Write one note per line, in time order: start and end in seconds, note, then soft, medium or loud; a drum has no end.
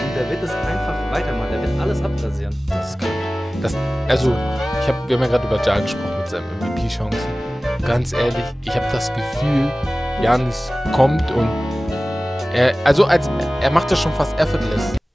0.00 0.60 A1 medium
0.00 0.44 A3 medium
0.00 0.44 E4 medium
0.00 0.44 F#4 medium
0.00 0.44 D5 loud
0.46 0.65 A3 medium
0.46 0.65 E4 medium
0.46 0.66 F#4 medium
0.46 1.12 G#4 medium
0.46 1.12 B4 medium
0.46 0.65 C#5 medium
0.46 1.12 D5 medium
0.46 1.12 F#5 medium
0.46 open hi-hat soft
0.63 1.45 G#1 medium
0.63 1.64 F#4 medium
0.63 kick soft
0.63 open hi-hat soft
0.67 2.49 G#3 medium
0.67 2.49 D4 medium
0.67 2.49 B4 medium
1.15 1.67 G#4 medium
1.15 1.67 B4 medium
1.15 1.67 D5 medium
1.15 1.67 F#5 medium
1.15 closed hi-hat medium
1.48 1.65 D2 medium
1.48 2.14 F3 medium
1.48 2.14 G#3 medium
1.48 2.15 B3 medium
1.48 2.14 D4 medium
1.48 2.15 C#5 medium
1.66 2.65 C#2 medium
1.66 kick soft
1.66 open hi-hat soft
2.18 closed hi-hat medium
2.51 open hi-hat soft
2.68 3.67 F#2 medium
2.68 2.92 F#4 medium
2.68 2.92 A4 medium
2.68 2.92 C#5 medium
2.68 2.92 E5 medium
2.68 kick soft
2.68 open hi-hat soft
3.02 3.50 F#3 medium
3.02 3.51 C#4 medium
3.02 3.51 E4 medium
3.02 3.51 A4 loud
3.02 snare medium
3.02 ride medium
3.20 3.43 F#4 medium
3.20 3.43 A4 medium
3.20 3.43 C#5 medium
3.20 3.43 E5 medium
3.53 3.69 E3 medium
3.53 3.69 F#3 medium
3.53 3.69 A3 medium
3.53 3.69 C#4 medium
3.53 3.69 E4 medium
3.53 open hi-hat soft
3.70 4.69 C#2 medium
3.70 4.03 A3 medium
3.70 4.03 E4 medium
3.70 4.03 F#4 medium
3.70 4.03 C#5 medium
3.70 kick soft
3.70 open hi-hat soft
4.06 4.21 C#4 medium
4.06 4.21 F#4 medium
4.06 4.22 A4 medium
4.06 4.22 E5 medium
4.22 4.52 E3 soft
4.22 4.52 F#3 soft
4.22 4.53 A3 soft
4.22 4.53 C#4 soft
4.22 4.57 E4 medium
4.22 4.53 F#4 medium
4.22 4.57 A4 medium
4.22 4.56 C#5 medium
4.22 4.57 F#5 medium
4.22 closed hi-hat medium
4.55 5.04 D#4 loud
4.55 5.04 A#4 medium
4.55 5.05 D5 medium
4.55 5.04 G5 loud
4.55 open hi-hat soft
4.73 5.71 C2 medium
4.73 4.96 D#4 medium
4.73 4.96 A#4 medium
4.73 4.97 C5 medium
4.73 4.96 D5 medium
4.73 kick soft
4.73 open hi-hat soft
5.10 5.26 D4 medium
5.10 5.26 G4 medium
5.10 5.26 A#4 medium
5.10 5.26 F5 medium
5.24 5.77 A#3 medium
5.24 5.77 G4 medium
5.24 5.77 D5 medium
5.24 5.77 D#5 medium
5.24 closed hi-hat medium
5.58 6.23 D#4 medium
5.58 6.23 G4 medium
5.58 6.23 A4 medium
5.58 6.23 D5 loud
5.58 open hi-hat soft
5.75 6.73 F2 medium
5.75 6.06 D#3 medium
5.75 6.06 G3 medium
5.75 6.06 A3 medium
5.75 6.07 C4 medium
5.75 6.28 C4 medium
5.75 6.06 D4 medium
5.75 6.27 G4 medium
5.75 6.28 A4 medium
5.75 6.28 D5 medium
5.75 kick soft
5.75 open hi-hat soft
6.26 6.67 A3 medium
6.26 6.66 D#4 medium
6.26 6.67 G4 medium
6.26 6.67 C5 medium
6.26 closed hi-hat medium
6.60 6.76 F3 medium
6.60 6.76 A3 medium
6.60 6.76 A#3 medium
6.60 6.76 C4 medium
6.60 6.77 F4 medium
6.60 7.26 A4 medium
6.60 7.26 A#4 medium
6.60 7.26 C5 medium
6.60 7.26 F5 medium
6.60 open hi-hat soft
6.78 7.42 A#1 medium
6.78 kick soft
6.78 open hi-hat soft
7.12 7.59 F3 medium
7.12 7.60 C4 medium
7.12 7.60 D4 medium
7.12 7.60 A4 loud
7.12 snare medium
7.12 ride medium
7.46 7.61 C2 medium
7.62 7.79 B1 medium
7.62 7.74 A4 medium
7.62 7.74 A#4 medium
7.62 7.74 C5 medium
7.62 7.74 D5 loud
7.62 open hi-hat soft
7.79 8.78 F1 medium
7.79 7.96 A3 medium
7.79 7.97 D4 medium
7.79 7.96 F4 medium
7.79 7.96 C5 medium
7.79 kick soft
7.79 open hi-hat soft
8.14 8.31 C4 medium
8.14 8.31 F4 medium
8.14 8.25 A4 medium
8.14 8.32 A4 medium
8.14 8.25 A#4 medium
8.14 8.25 C5 medium
8.14 8.25 D5 loud
8.14 8.31 E5 medium
8.30 8.48 D4 medium
8.30 8.48 A4 medium
8.30 8.48 C5 medium
8.30 8.48 F5 medium
8.30 closed hi-hat medium
8.63 open hi-hat soft
8.67 9.14 E4 medium
8.67 9.14 B4 medium
8.67 9.14 C#5 medium
8.67 9.13 F#5 loud
8.81 9.29 A1 medium
8.81 9.05 G4 medium
8.81 9.05 B4 medium
8.81 9.05 C#5 medium
8.81 9.05 F#5 medium
8.81 kick soft
8.81 open hi-hat soft
9.17 9.34 E4 medium
9.17 9.33 B4 medium
9.17 9.34 C#5 medium
9.17 9.34 G5 medium
9.32 9.80 A#1 medium
9.32 9.81 C#4 medium
9.32 9.81 G4 medium
9.32 9.81 B4 medium
9.32 9.81 E5 loud
9.32 closed hi-hat medium
9.83 10.82 E1 medium
9.83 10.35 E4 medium
9.83 10.35 B4 medium
9.83 10.35 C#5 medium
9.83 10.36 F#5 medium
9.83 kick soft
9.83 open hi-hat soft
10.17 10.33 E3 medium
10.17 10.33 G3 medium
10.17 10.33 B3 medium
10.17 10.34 C#4 medium
10.17 10.34 F#4 medium
10.34 10.75 C#4 medium
10.34 10.75 G4 medium
10.34 10.75 B4 medium
10.34 10.75 E5 medium
10.34 closed hi-hat medium
10.68 10.85 F#4 medium
10.68 10.85 C#5 medium
10.68 10.85 D5 medium
10.68 11.33 F#5 loud
10.68 open hi-hat soft
10.84 11.84 D2 medium
10.84 11.16 D3 medium
10.84 11.16 F#3 medium
10.84 11.16 A3 medium
10.84 11.16 C#4 medium
10.84 11.17 E4 medium
10.84 11.09 F#4 medium
10.84 11.09 C#5 medium
10.84 11.09 D5 medium
10.84 11.09 E5 medium
10.84 kick soft
10.84 open hi-hat soft
11.19 11.86 F#3 medium
11.19 11.86 C#4 medium
11.19 kick medium
11.19 ride medium
11.23 11.86 E4 medium
11.23 11.86 A4 medium
11.37 12.15 D3 medium
11.37 12.15 F#3 medium
11.37 12.16 A3 medium
11.37 12.16 C#4 medium
11.37 12.16 E4 medium
11.37 11.60 F#4 medium
11.37 11.60 C#5 medium
11.37 11.60 D5 medium
11.37 11.60 E5 medium
11.71 open hi-hat soft
11.87 12.86 F#2 medium
11.87 12.40 C#4 medium
11.87 12.40 F#4 medium
11.87 12.40 A4 medium
11.87 12.40 E5 loud
11.87 kick soft
11.87 open hi-hat soft
12.39 12.74 A3 medium
12.39 12.73 E4 medium
12.39 12.74 F#4 medium
12.39 12.75 D5 medium
12.39 closed hi-hat medium
12.73 12.91 A3 medium
12.73 12.91 E4 medium
12.73 12.91 F#4 medium
12.73 12.91 C#5 medium
12.73 open hi-hat soft
12.90 13.54 C#2 medium
12.90 14.40 G#3 medium
12.90 14.40 B3 medium
12.90 14.40 D#4 medium
12.90 14.40 F4 medium
12.90 14.40 G#4 medium
12.90 14.40 D#5 medium
12.90 kick soft
12.90 open hi-hat soft
13.23 13.39 D#3 medium
13.23 13.40 G#3 medium
13.23 13.39 B3 medium
13.23 13.40 C#4 medium
13.23 13.40 F4 medium
13.41 closed hi-hat medium
13.59 13.74 D#2 medium
13.75 13.91 B1 medium
13.92 14.40 G#1 medium
13.92 kick soft
13.92 open hi-hat soft
14.43 14.91 G1 medium
14.43 14.91 F3 medium
14.43 14.90 G#3 medium
14.43 14.91 G#3 medium
14.43 14.90 B3 medium
14.43 14.91 D#4 medium
14.43 14.91 F4 medium
14.43 14.91 B4 medium
14.60 snare medium
14.76 14.93 F#3 medium
14.76 14.93 G#3 medium
14.76 14.93 A#3 medium
14.76 14.93 C#4 medium
14.76 14.89 F#4 medium
14.76 14.93 F#4 medium
14.76 14.89 G#4 medium
14.76 14.89 A#4 medium
14.76 14.89 F5 loud
14.76 snare medium
14.94 14.98 F#1 medium
14.94 14.98 F3 medium
14.94 14.98 C#4 medium
14.94 14.98 F4 medium
14.94 14.98 C#5 medium
14.94 kick medium
14.94 crash medium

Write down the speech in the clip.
Und der wird es einfach weitermachen. Der wird alles abrasieren. Das ist krank. Das, Das also, ist einfach. ich hab, wir haben ja gerade über Ja gesprochen mit seinen MVP-Chancen. Ganz ehrlich, ich habe das Gefühl, Janis kommt und er, also als er macht das schon fast effortless.